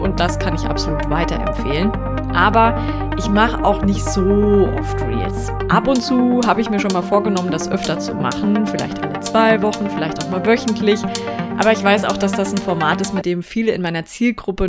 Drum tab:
HH |--------|--------|--------|-x-x-x-x|

HH |-x-x-x-x|-x-x-x-x|-x-x-x-x|